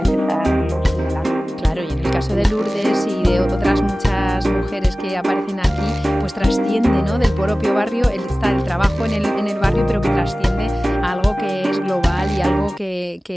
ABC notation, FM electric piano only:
X:1
M:4/4
L:1/8
Q:"Swing 16ths" 1/4=75
K:Bb
V:1 name="FM electric piano"
[G,CEB]6- [G,CEB] [G,CEB] | [G,DFB]8 | [G,CEB]8 | [D,G,FAB]8 |]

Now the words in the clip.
empezar ¿no? señalando. En claro, y en el caso de este Lourdes y de otras muchas mujeres que aparecen aquí, pues trasciende ¿no? del propio barrio, el, está el trabajo en el, en el barrio, pero que trasciende a algo que es global y algo que,